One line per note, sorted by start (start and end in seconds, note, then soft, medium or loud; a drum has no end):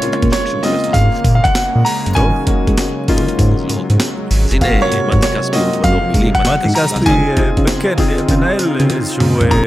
0.00 0.10 A#2 soft
0.00 4.57 C#3 medium
0.00 0.02 G#3 medium
0.00 7.02 G#3 medium
0.00 0.53 G#3 medium
0.00 2.14 A#3 medium
0.00 0.54 A#3 medium
0.00 0.64 C4 medium
0.00 0.03 C#4 medium
0.00 0.54 C#4 medium
0.00 0.03 F4 medium
0.00 0.54 F4 medium
0.00 0.30 C#5 medium
0.00 closed hi-hat medium
0.22 0.30 A#2 loud
0.22 kick loud
0.22 closed hi-hat medium
0.32 0.61 C#5 medium
0.32 snare loud
0.32 clap loud
0.32 closed hi-hat medium
0.32 tambourine medium
0.63 1.56 G#3 medium
0.63 1.56 C4 medium
0.63 1.56 C#4 medium
0.63 1.57 F4 medium
0.63 0.91 D#5 medium
0.63 snare medium
0.63 open hi-hat medium
0.63 tambourine medium
0.84 closed hi-hat soft
0.93 1.09 G#2 loud
0.93 1.32 F5 loud
0.93 kick medium
0.93 closed hi-hat medium
0.93 tambourine medium
1.24 1.40 A#2 loud
1.24 kick medium
1.24 closed hi-hat medium
1.24 tambourine medium
1.35 1.45 F5 medium
1.44 1.86 F#5 loud
1.44 kick loud
1.44 closed hi-hat medium
1.55 snare loud
1.55 clap medium
1.55 closed hi-hat medium
1.55 tambourine loud
1.76 1.83 A#2 loud
1.85 2.14 A#5 loud
1.85 open hi-hat medium
1.85 tambourine medium
2.06 2.14 F#1 medium
2.06 closed hi-hat medium
2.15 2.32 G#1 loud
2.15 7.02 F#3 medium
2.15 2.42 A#3 medium
2.15 2.42 C#4 medium
2.15 2.42 D#4 medium
2.15 2.43 F#4 medium
2.15 3.95 G#5 loud
2.15 kick loud
2.15 closed hi-hat medium
2.15 tambourine medium
2.47 2.55 G#2 soft
2.47 2.98 A#3 medium
2.47 2.98 C#4 medium
2.47 2.99 D#4 medium
2.47 2.99 F#4 medium
2.47 kick loud
2.47 closed hi-hat medium
2.67 2.75 G#2 loud
2.67 kick loud
2.67 closed hi-hat medium
2.77 snare loud
2.77 clap loud
2.77 closed hi-hat medium
2.77 tambourine loud
3.08 4.01 A#3 medium
3.08 4.01 C#4 medium
3.08 4.01 D#4 medium
3.08 4.01 F4 loud
3.08 kick medium
3.08 open hi-hat medium
3.08 tambourine medium
3.28 closed hi-hat medium
3.39 3.54 G#2 loud
3.39 kick medium
3.39 closed hi-hat medium
3.39 tambourine medium
3.69 3.78 G#2 soft
3.69 closed hi-hat medium
3.69 tambourine medium
3.90 3.97 G#2 loud
3.90 closed hi-hat medium
4.00 snare loud
4.00 clap medium
4.00 closed hi-hat medium
4.00 tambourine loud
4.31 4.46 G#1 medium
4.31 open hi-hat medium
4.31 tambourine medium
4.51 4.59 F#1 medium
4.51 closed hi-hat medium
4.61 4.76 G#1 loud
4.61 7.04 C3 medium
4.61 4.87 A#3 medium
4.61 4.87 C4 medium
4.61 4.87 F4 medium
4.61 4.87 F#4 medium
4.61 4.82 F5 medium
4.61 kick loud
4.61 closed hi-hat medium
4.61 tambourine medium
4.82 5.20 C#5 loud
4.92 5.00 G#2 medium
4.92 5.43 C3 medium
4.92 5.43 A#3 medium
4.92 5.44 F4 medium
4.92 5.44 F#4 medium
4.92 closed hi-hat medium
5.12 5.20 G#2 loud
5.12 kick loud
5.12 closed hi-hat soft
5.22 5.54 C#5 medium
5.22 snare loud
5.22 clap loud
5.22 closed hi-hat medium
5.22 tambourine medium
5.53 6.46 A#3 medium
5.53 6.46 C4 medium
5.53 6.46 F4 medium
5.53 6.46 F#4 medium
5.53 5.85 D#5 medium
5.53 snare medium
5.53 open hi-hat medium
5.53 tambourine medium
5.73 closed hi-hat soft
5.84 5.99 F#2 loud
5.84 6.31 F5 loud
5.84 kick medium
5.84 closed hi-hat medium
5.84 tambourine medium
6.14 6.29 G#2 loud
6.14 kick loud
6.14 closed hi-hat medium
6.14 tambourine medium
6.35 6.77 F#5 loud
6.35 kick loud
6.35 closed hi-hat medium
6.45 snare loud
6.45 clap medium
6.45 closed hi-hat medium
6.45 tambourine loud
6.65 6.73 G#2 loud
6.75 7.07 A#5 loud
6.75 open hi-hat medium
6.75 tambourine medium
6.96 7.04 C2 medium
6.96 closed hi-hat medium
7.06 7.21 C#2 loud
7.06 9.64 C#3 medium
7.06 9.48 C4 medium
7.06 7.32 C4 medium
7.06 9.49 D#4 medium
7.06 7.32 D#4 medium
7.06 9.49 F4 medium
7.06 7.32 F4 medium
7.06 7.32 G#4 medium
7.06 8.86 G#5 loud
7.06 kick loud
7.06 closed hi-hat medium
7.06 tambourine medium
7.37 7.45 C#3 soft
7.37 7.88 C4 medium
7.37 7.88 D#4 medium
7.37 7.89 F4 medium
7.37 7.89 G#4 medium
7.37 kick loud
7.37 closed hi-hat medium
7.57 7.65 C#3 medium
7.57 kick loud
7.57 closed hi-hat medium
7.67 snare loud
7.67 clap loud
7.67 closed hi-hat medium
7.67 tambourine loud
7.98 8.91 C4 medium
7.98 8.91 D#4 medium
7.98 8.91 F4 medium
7.98 8.91 G#4 medium
7.98 kick loud
7.98 snare medium
7.98 open hi-hat medium
7.98 tambourine medium
8.18 closed hi-hat soft
8.29 8.44 C#3 loud
8.29 kick medium
8.29 closed hi-hat medium
8.29 tambourine medium
8.59 8.67 C#3 soft
8.59 closed hi-hat medium
8.59 tambourine medium
8.80 8.87 C#3 loud
8.80 closed hi-hat medium
8.90 closed hi-hat medium
8.90 high tom medium
9.20 9.36 C#2 loud
9.20 mid tom loud
9.20 open hi-hat medium
9.41 9.48 G#1 medium
9.41 closed hi-hat medium
9.41 floor tom loud
9.51 9.64 A#1 loud
9.51 9.64 G#3 medium
9.51 9.64 A#3 medium
9.51 9.64 C4 medium
9.51 9.64 C#4 medium
9.51 9.64 F4 medium
9.51 9.64 G#4 medium
9.51 9.64 A#5 loud
9.51 kick loud
9.51 closed hi-hat medium
9.51 tambourine medium